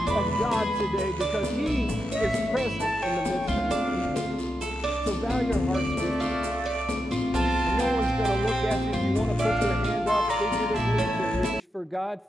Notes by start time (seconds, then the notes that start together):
0.07 E2 B2 D3 G#3 B3 D4 E4 B5, high bongo, high conga, long guiro, maracas
0.29 B5, high bongo, high conga
0.41 E2
0.51 D3 G#3 B3 E4 G#4, high bongo, high conga, short guiro, maracas
0.74 D2, high bongo, high conga, short guiro, maracas
0.97 B4, muted steel-string acoustic guitar stroke, high bongo, high conga, long guiro, maracas
1.20 D4, high conga, maracas
1.43 D3 G#3 B3 E4, high bongo, low bongo, high conga, short guiro, maracas
1.66 B1 D3 G#3 B3 E4, high bongo, high conga, short guiro, maracas
1.88 A1 E3 A3 C#4 E4, high bongo, long guiro, maracas
2.12 C#5 E5, high bongo, high conga, maracas
2.22 A1
2.34 E3 A3 C#4 E4, high bongo, high conga, short guiro, maracas
2.56 G1 E4, high bongo, high conga, short guiro, maracas
2.80 A5, muted steel-string acoustic guitar stroke, high bongo, high conga, long guiro, maracas
3.02 C#5 G5, high conga
3.25 E3 A3 C#4 E4, high bongo, low bongo, high conga, short guiro, maracas
3.47 C#2 A3 C#4 E4 F4 F5, high bongo, high conga, short guiro, maracas
3.70 D2 D3 A3 C4 D4 F4, high bongo, high conga, long guiro, maracas
3.94 high bongo, high conga
4.04 D2
4.15 D3 A3 C4 F4, high bongo, high conga, short guiro, maracas
4.38 C2, high bongo, high conga, short guiro, maracas
4.61 A4, muted steel-string acoustic guitar stroke, high bongo, high conga, long guiro, maracas
4.84 D4, high conga
5.06 D3 A3 C4 F4, high bongo, high conga, short guiro, maracas
5.28 A1 A3 C4 F4, low bongo, high conga, short guiro, maracas
5.51 D2 D3 A3 C4 F4, high bongo, high conga, long guiro, maracas
5.74 D5, high bongo, high conga
5.86 D2
5.97 D3 A3 C4 F4 D5, high bongo, high conga, short guiro, maracas
6.20 C2 F4, high bongo, high conga, short guiro, maracas
6.42 muted steel-string acoustic guitar stroke, high bongo, high conga, long guiro, maracas
6.66 D5, high conga
6.88 D3 A3 C4 F4, high bongo, low bongo, high conga, short guiro, maracas
7.10 A1 A3 C4 F4, high bongo, high conga, short guiro, maracas
7.34 C2 C3 F3 A#3 C4 F4 A5, high bongo, high conga, long guiro, maracas
7.57 high bongo, high conga
7.68 C2
7.79 F3 A#3 C4 F4 G5, high bongo, high conga, short guiro, maracas
8.02 A#1, high bongo, high conga, short guiro, maracas
8.24 G4, muted steel-string acoustic guitar stroke, high bongo, high conga, long guiro, maracas
8.47 C4, high conga, maracas
8.70 F3 A#3 C4 F4, high bongo, low bongo, high conga, short guiro, maracas
8.92 G2 F3 A#3 C4 F4, high bongo, high conga, short guiro, maracas
9.15 A#1 D3 A3 D4 F4, high bongo, high conga, long guiro, maracas
9.39 D4 D5 F5, high bongo, high conga, maracas
9.50 A#1
9.61 D3 A3 F4, high bongo, high conga, short guiro, maracas
9.84 A1 F4, high bongo, high conga, short guiro, maracas
10.06 A4 C6, muted steel-string acoustic guitar stroke, high bongo, high conga, long guiro, maracas
10.29 F4 D5 A#5, high conga, maracas
10.52 D3 A3 D4 F4, high bongo, low bongo, high conga, short guiro, maracas
10.74 A#1 A3 D4 E4 F4 A5, high bongo, high conga, short guiro, maracas
10.97 A1 E3 A3 C#4 E4, high bongo, high conga, long guiro, maracas
11.20 high bongo, high conga
11.33 A1
11.43 E3 A3 C#4 E4, high bongo, high conga, short guiro, maracas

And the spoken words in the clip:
of God today because He is present in the midst of His people? So bow your hearts with me. And no one's going to look at you if you want to put your hand up figuratively to reach for God.